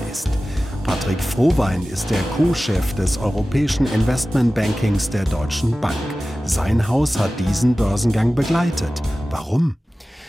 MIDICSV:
0, 0, Header, 1, 3, 480
1, 0, Start_track
1, 0, Tempo, 627615
1, 1148, Time_signature, 4, 2, 24, 8
1, 7207, End_track
2, 0, Start_track
2, 0, Title_t, "Picked electric bass"
2, 0, Program_c, 0, 34
2, 197, Note_on_c, 0, 31, 85
2, 490, Note_off_c, 0, 31, 0
2, 552, Note_on_c, 0, 31, 81
2, 845, Note_off_c, 0, 31, 0
2, 911, Note_on_c, 0, 31, 91
2, 1008, Note_off_c, 0, 31, 0
2, 1149, Note_on_c, 0, 33, 106
2, 1344, Note_off_c, 0, 33, 0
2, 1503, Note_on_c, 0, 33, 77
2, 1799, Note_off_c, 0, 33, 0
2, 1861, Note_on_c, 0, 33, 87
2, 1961, Note_off_c, 0, 33, 0
2, 2105, Note_on_c, 0, 31, 83
2, 2399, Note_off_c, 0, 31, 0
2, 2457, Note_on_c, 0, 31, 81
2, 2754, Note_off_c, 0, 31, 0
2, 2823, Note_on_c, 0, 31, 93
2, 2921, Note_off_c, 0, 31, 0
2, 3062, Note_on_c, 0, 33, 80
2, 3357, Note_off_c, 0, 33, 0
2, 3417, Note_on_c, 0, 33, 65
2, 3912, Note_off_c, 0, 33, 0
2, 4023, Note_on_c, 0, 38, 86
2, 4319, Note_off_c, 0, 38, 0
2, 4377, Note_on_c, 0, 50, 74
2, 4479, Note_off_c, 0, 50, 0
2, 4495, Note_on_c, 0, 38, 75
2, 4598, Note_off_c, 0, 38, 0
2, 4614, Note_on_c, 0, 50, 71
2, 4717, Note_off_c, 0, 50, 0
2, 4733, Note_on_c, 0, 38, 73
2, 4936, Note_off_c, 0, 38, 0
2, 4984, Note_on_c, 0, 40, 88
2, 5183, Note_off_c, 0, 40, 0
2, 5346, Note_on_c, 0, 35, 66
2, 5445, Note_off_c, 0, 35, 0
2, 5465, Note_on_c, 0, 45, 76
2, 5565, Note_off_c, 0, 45, 0
2, 5709, Note_on_c, 0, 52, 73
2, 5808, Note_off_c, 0, 52, 0
2, 5949, Note_on_c, 0, 33, 84
2, 6543, Note_off_c, 0, 33, 0
2, 6672, Note_on_c, 0, 38, 85
2, 7167, Note_off_c, 0, 38, 0
2, 7207, End_track
3, 0, Start_track
3, 0, Title_t, "Drums"
3, 197, Note_on_c, 9, 36, 112
3, 198, Note_on_c, 9, 46, 74
3, 274, Note_off_c, 9, 36, 0
3, 275, Note_off_c, 9, 46, 0
3, 433, Note_on_c, 9, 46, 56
3, 436, Note_on_c, 9, 36, 85
3, 510, Note_off_c, 9, 46, 0
3, 512, Note_off_c, 9, 36, 0
3, 673, Note_on_c, 9, 46, 72
3, 678, Note_on_c, 9, 38, 109
3, 750, Note_off_c, 9, 46, 0
3, 754, Note_off_c, 9, 38, 0
3, 911, Note_on_c, 9, 36, 69
3, 911, Note_on_c, 9, 46, 58
3, 988, Note_off_c, 9, 36, 0
3, 988, Note_off_c, 9, 46, 0
3, 1146, Note_on_c, 9, 46, 72
3, 1150, Note_on_c, 9, 36, 112
3, 1222, Note_off_c, 9, 46, 0
3, 1226, Note_off_c, 9, 36, 0
3, 1390, Note_on_c, 9, 46, 56
3, 1466, Note_off_c, 9, 46, 0
3, 1514, Note_on_c, 9, 38, 30
3, 1590, Note_off_c, 9, 38, 0
3, 1627, Note_on_c, 9, 46, 78
3, 1632, Note_on_c, 9, 38, 112
3, 1704, Note_off_c, 9, 46, 0
3, 1708, Note_off_c, 9, 38, 0
3, 1869, Note_on_c, 9, 46, 52
3, 1946, Note_off_c, 9, 46, 0
3, 1994, Note_on_c, 9, 38, 35
3, 2071, Note_off_c, 9, 38, 0
3, 2102, Note_on_c, 9, 46, 77
3, 2105, Note_on_c, 9, 36, 107
3, 2179, Note_off_c, 9, 46, 0
3, 2182, Note_off_c, 9, 36, 0
3, 2344, Note_on_c, 9, 36, 86
3, 2346, Note_on_c, 9, 46, 52
3, 2421, Note_off_c, 9, 36, 0
3, 2422, Note_off_c, 9, 46, 0
3, 2584, Note_on_c, 9, 36, 60
3, 2661, Note_off_c, 9, 36, 0
3, 2822, Note_on_c, 9, 36, 87
3, 2898, Note_off_c, 9, 36, 0
3, 2944, Note_on_c, 9, 38, 78
3, 3021, Note_off_c, 9, 38, 0
3, 3062, Note_on_c, 9, 36, 91
3, 3063, Note_on_c, 9, 42, 72
3, 3139, Note_off_c, 9, 36, 0
3, 3140, Note_off_c, 9, 42, 0
3, 3300, Note_on_c, 9, 42, 50
3, 3376, Note_off_c, 9, 42, 0
3, 3537, Note_on_c, 9, 42, 75
3, 3542, Note_on_c, 9, 38, 90
3, 3613, Note_off_c, 9, 42, 0
3, 3618, Note_off_c, 9, 38, 0
3, 3783, Note_on_c, 9, 36, 70
3, 3783, Note_on_c, 9, 42, 52
3, 3859, Note_off_c, 9, 36, 0
3, 3860, Note_off_c, 9, 42, 0
3, 4023, Note_on_c, 9, 36, 96
3, 4026, Note_on_c, 9, 42, 75
3, 4099, Note_off_c, 9, 36, 0
3, 4103, Note_off_c, 9, 42, 0
3, 4265, Note_on_c, 9, 42, 60
3, 4341, Note_off_c, 9, 42, 0
3, 4502, Note_on_c, 9, 42, 73
3, 4506, Note_on_c, 9, 38, 91
3, 4578, Note_off_c, 9, 42, 0
3, 4583, Note_off_c, 9, 38, 0
3, 4743, Note_on_c, 9, 42, 59
3, 4820, Note_off_c, 9, 42, 0
3, 4985, Note_on_c, 9, 36, 96
3, 4988, Note_on_c, 9, 42, 77
3, 5062, Note_off_c, 9, 36, 0
3, 5064, Note_off_c, 9, 42, 0
3, 5225, Note_on_c, 9, 42, 54
3, 5301, Note_off_c, 9, 42, 0
3, 5467, Note_on_c, 9, 42, 69
3, 5471, Note_on_c, 9, 38, 94
3, 5543, Note_off_c, 9, 42, 0
3, 5548, Note_off_c, 9, 38, 0
3, 5709, Note_on_c, 9, 36, 75
3, 5711, Note_on_c, 9, 42, 54
3, 5786, Note_off_c, 9, 36, 0
3, 5787, Note_off_c, 9, 42, 0
3, 5952, Note_on_c, 9, 36, 97
3, 5953, Note_on_c, 9, 42, 69
3, 6028, Note_off_c, 9, 36, 0
3, 6030, Note_off_c, 9, 42, 0
3, 6192, Note_on_c, 9, 42, 54
3, 6269, Note_off_c, 9, 42, 0
3, 6435, Note_on_c, 9, 42, 64
3, 6440, Note_on_c, 9, 38, 92
3, 6512, Note_off_c, 9, 42, 0
3, 6517, Note_off_c, 9, 38, 0
3, 6675, Note_on_c, 9, 42, 49
3, 6752, Note_off_c, 9, 42, 0
3, 6912, Note_on_c, 9, 42, 70
3, 6916, Note_on_c, 9, 36, 91
3, 6988, Note_off_c, 9, 42, 0
3, 6993, Note_off_c, 9, 36, 0
3, 7153, Note_on_c, 9, 42, 50
3, 7207, Note_off_c, 9, 42, 0
3, 7207, End_track
0, 0, End_of_file